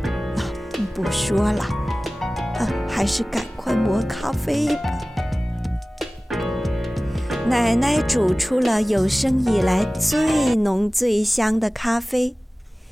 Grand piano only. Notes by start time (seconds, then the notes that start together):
0.04 F3 A#3 C#4 G#4 C#5
0.12 D#4
1.03 A#2 F3 D#4 G#4 B4
1.70 A#5 C#6
1.88 G#5 B5
2.21 F#5 A#5
2.36 F5 G#5
2.54 D#5 F#5
2.67 F#3 C4 D#4 F4 A4
3.67 F#3 C4 D#4 F4 C5
4.67 F5
4.84 F#5 A5
5.17 D#5 F#5
6.30 F3 A#3 D#4 G#4 C5
6.40 C#5
7.30 F3 A#3 D#4 G#4 C#5
7.96 F3 A#3 D#4 G#4 C#5
9.46 F#4 A#4
9.62 A#4 C#5
9.79 D#5
10.26 E3 A3 D4 G4 C5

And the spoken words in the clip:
啊，不说了，啊，还是赶快磨咖啡吧。奶奶煮出了有生以来最浓最香的咖啡。